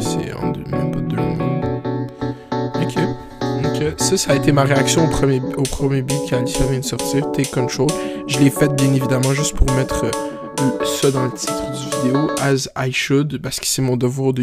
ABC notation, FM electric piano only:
X:1
M:4/4
L:1/16
Q:"Swing 16ths" 1/4=134
K:Bdor
V:1 name="FM electric piano"
[E,B,DFA] z2 [E,B,DFA] z2 [E,B,DFc]4 [E,B,DFA] z [E,B,DFc]2 [B,,CDFA] z | [B,,CDFA]2 z [B,,CDFA] z2 [B,,CDFA] z [B,,CDFA] z [B,,CDFA] z3 [B,,CDFG]2 | [B,,CDFA] z2 [B,,CDFA] z2 [B,,CDFc]4 [B,,CDFA]2 [B,,CDFA] [B,,CDFA] z2 | [CGB]2 z [CGB] z2 [CGB] z [CGB] z [CGB] z3 [CGB]2 |
[DFA] z2 [DFA] z2 [DFc]4 [DFA] z [DFc]2 [DAc] z | [DAc]2 z [DAc] z2 [DAc] z [DAc] z [DAc] z3 [DAB]2 | [DAc] z2 [DAc] z2 [DAe]4 [DAc]2 [DAc] [DAc] z2 |]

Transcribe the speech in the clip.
C'est en deux- même pas deux mois. Ok. Ok. Ça, ça a été ma réaction au premier, au premier beat qu'Alicia vient de sortir, Take Control. Je l'ai faite bien évidemment juste pour mettre euh, ça dans le titre du vidéo, as I should, parce que c'est mon devoir de